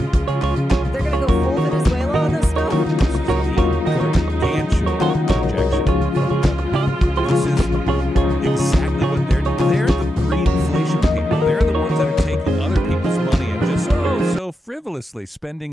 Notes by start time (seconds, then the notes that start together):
Already playing: C#3 F3 G#3 F4
0.00 muted clean electric guitar stroke, closed hi-hat, high conga, low conga
0.13 C#2, muted clean electric guitar stroke, kick, closed hi-hat, muted conga
0.28 C#3 F4 G#4 C#5, closed hi-hat
0.42 C#2 F4 G#4 C#5, clap, open hi-hat
0.56 C#3, muted clean electric guitar stroke, closed hi-hat, high conga
0.70 C2 F4 G#4 C#5, kick, snare, clap, closed hi-hat, muted conga
0.85 muted clean electric guitar stroke, closed hi-hat, high conga
0.99 C#2, muted clean electric guitar stroke, open hi-hat, low conga
1.13 F4 G#4 C#5, closed hi-hat
1.27 D#2 F#3 A#3 C#4 D#4 F4 F#4 A#4 C#5, kick, closed hi-hat, muted conga
1.42 closed hi-hat, high conga
1.57 D#3 F#4 A#4 C#5, open hi-hat
1.71 D#3 F#4 A#4 C#5, closed hi-hat
1.86 D#2, muted clean electric guitar stroke, kick, snare, clap, closed hi-hat, muted conga, high conga
2.01 muted clean electric guitar stroke, closed hi-hat
2.14 D#3 F#4 A#4 D#5, open hi-hat, muted conga, low conga
2.29 muted clean electric guitar stroke, closed hi-hat, high conga, low conga
2.42 D#2, muted clean electric guitar stroke, kick, closed hi-hat, muted conga
2.56 F#4 A#4 C#5, closed hi-hat
2.70 D#3 F#3 A#3 C#4 E4 F#4 A#4 C#5, clap, open hi-hat, muted conga
2.79 F4
2.85 D#3, muted clean electric guitar stroke, snare, closed hi-hat, high conga
2.99 C2, muted clean electric guitar stroke, kick, snare, clap, closed hi-hat, muted conga
3.14 muted clean electric guitar stroke, closed hi-hat, high conga
3.28 C#2 F#4 A#4 C#5, open hi-hat, muted conga, low conga
3.43 muted clean electric guitar stroke, closed hi-hat
3.57 D#2 F#3 G#3 A#3 C#4 F4 F#4 A#4 C#5, kick, closed hi-hat, muted conga
3.71 closed hi-hat, high conga
3.85 D#3 F#4 A#4 D#5, open hi-hat
4.00 D#3 F#4 A#4 C#5, closed hi-hat
4.14 D#2, muted clean electric guitar stroke, kick, snare, clap, closed hi-hat, muted conga, high conga
4.28 muted clean electric guitar stroke, closed hi-hat
4.42 D#3 F#4 A#4 C#5, open hi-hat, muted conga, low conga
4.57 muted clean electric guitar stroke, closed hi-hat, high conga, low conga
4.71 D#2, muted clean electric guitar stroke, kick, closed hi-hat, muted conga
4.86 F#4 A#4 C#5, closed hi-hat
5.00 D#3 F#3 A#3 C#4 F4 F#4 A#4 C#5 F#5, clap, open hi-hat
5.15 D#3, muted clean electric guitar stroke, closed hi-hat, high conga
5.28 A#1 F#4 A#4 C#5 D#5, kick, snare, clap, closed hi-hat, muted conga
5.43 muted clean electric guitar stroke, closed hi-hat, high conga
5.58 C2 F#4 A#4 C#5, muted clean electric guitar stroke, open hi-hat, low conga
5.72 D#4 F#4 A#4 C#5, closed hi-hat
5.85 C#2 C#3 F3 G#3 C#4 F4 G#4 C#5, kick, closed hi-hat, muted conga
6.00 closed hi-hat, high conga
6.15 C#3 F4 G#4 C#5, open hi-hat, muted conga
6.29 C#3 F4 G#4 C#5, closed hi-hat
6.43 C#2, kick, snare, clap, closed hi-hat, muted conga, high conga
6.58 muted clean electric guitar stroke, closed hi-hat
6.72 C#3 F4 G#4 D#5, open hi-hat, muted conga, low conga
6.87 muted clean electric guitar stroke, closed hi-hat, high conga, low conga
7.01 C#2, muted clean electric guitar stroke, kick, closed hi-hat, muted conga
7.16 F4 G#4 C#5, closed hi-hat
7.29 C#3 F3 G#3 C#4 F4 G#4 C#5, clap, open hi-hat, muted conga
7.43 C#3, muted clean electric guitar stroke, snare, closed hi-hat, high conga
7.58 A#1, muted clean electric guitar stroke, kick, snare, clap, closed hi-hat, muted conga
7.72 muted clean electric guitar stroke, closed hi-hat, high conga
7.86 C2 F4 G#4 C#5, open hi-hat, low conga
8.02 muted clean electric guitar stroke, closed hi-hat
8.15 C#2 F3 G#3 C#4 D#4 F4 G#4 C#5, kick, closed hi-hat, muted conga
8.29 closed hi-hat, high conga
8.43 C#3 F4 G#4 D#5, open hi-hat, muted conga
8.59 C#3 F4 G#4 C#5, closed hi-hat
8.73 C#2, muted clean electric guitar stroke, kick, snare, clap, closed hi-hat, muted conga, high conga
8.88 muted clean electric guitar stroke, closed hi-hat
9.01 C#3 F4 G#4 C#5, open hi-hat, muted conga, low conga
9.17 muted clean electric guitar stroke, closed hi-hat, high conga, low conga
9.31 C#2, muted clean electric guitar stroke, kick, closed hi-hat, muted conga
9.45 F4 G#4 C#5, closed hi-hat
9.59 C#3 F3 G#3 C#4 F4 G#4 C#5, clap, open hi-hat, muted conga
9.73 C#3, muted clean electric guitar stroke, snare, closed hi-hat, high conga
9.87 C#2 F4 G#4 C#5, kick, snare, clap, closed hi-hat
10.02 muted clean electric guitar stroke, closed hi-hat, high conga
10.16 C#2, muted clean electric guitar stroke, open hi-hat, muted conga, low conga
10.31 F4 G#4 C#5, closed hi-hat
10.45 D#2 C#3 D#3 F3 F#3 A#3 C#4 D#4 F#4 A#4 C#5, kick, crash, muted conga
10.59 D#2, high conga
10.74 D#3 F#4 A#4 C#5, open hi-hat
10.89 F#4 A#4 C#5
11.03 D#2 D#5, muted clean electric guitar stroke, kick, snare, clap, closed hi-hat, muted conga, high conga
11.18 muted clean electric guitar stroke
11.31 D#3 F#4 A#4 D#5, open hi-hat, low conga
11.42 A#4
11.46 muted clean electric guitar stroke, high conga, low conga
11.60 D#2, muted clean electric guitar stroke, kick, closed hi-hat, muted conga
11.75 F#4 A#4 C#5
11.89 D#3 F#4 A#4 C#5, open hi-hat, muted conga
12.00 C#5, high conga
12.05 muted clean electric guitar stroke
12.17 D#2, muted clean electric guitar stroke, kick, snare, clap, closed hi-hat
12.32 muted clean electric guitar stroke, high conga
12.46 F2 D#3 G#3 C4 D#4 F4 G#4 C5, open hi-hat, muted conga, low conga
12.61 muted clean electric guitar stroke
12.76 D#4 G#4 C5, kick, closed hi-hat
12.89 F2, high conga
13.03 F3 D#4 G#4 D#5, open hi-hat, muted conga
13.19 D#4 G#4 C5
13.33 F2, kick, snare, clap, closed hi-hat, muted conga, high conga
13.48 muted clean electric guitar stroke
13.61 F3 D#4 G#4 C5, open hi-hat, muted conga, low conga
13.76 muted clean electric guitar stroke, high conga, low conga
13.89 F2, muted clean electric guitar stroke, kick, closed hi-hat, muted conga
14.05 D#4 G#4 C5
14.19 F3 D#4 G#4 C5, open hi-hat, muted conga
14.33 muted clean electric guitar stroke, snare, high conga